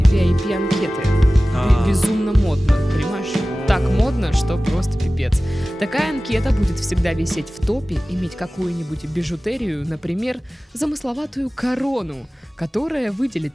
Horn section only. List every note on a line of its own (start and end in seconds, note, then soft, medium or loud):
0.04 2.31 A3 medium
0.04 2.31 G4 medium
0.04 2.31 C5 medium
2.70 4.96 D3 medium
2.70 4.96 B3 medium
2.70 4.96 G4 medium
5.32 7.59 E3 medium
5.32 7.59 C4 medium
5.32 7.59 A4 loud
7.97 10.23 B3 medium
7.97 10.23 A4 medium
7.97 10.23 D5 loud
10.59 12.86 A3 medium
10.59 12.86 G4 medium
10.59 12.86 C5 loud